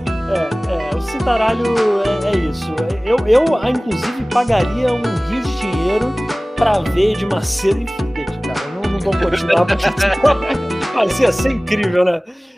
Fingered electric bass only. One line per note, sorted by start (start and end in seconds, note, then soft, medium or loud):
0.00 0.40 E2 medium
1.48 1.72 E2 medium
2.05 2.29 B1 medium
2.33 2.71 E2 loud
3.63 3.73 D2 medium
3.91 4.01 E2 medium
4.20 4.30 D2 medium
4.48 4.60 F#1 medium
4.60 4.97 B1 loud
6.01 6.25 A1 medium
6.58 6.82 F#1 medium
6.86 7.24 B1 loud
8.28 8.52 A1 medium
8.84 9.46 E2 loud
10.54 10.78 E2 medium
11.11 11.34 B1 loud
11.39 11.77 E2 loud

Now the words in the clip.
É, é o cintaralho é, é isso. Eu, eu, inclusive, pagaria um rio de dinheiro para ver de Macedo, enfim, deixa, cara, não, não vou continuar, porque mas ia ser incrível, né?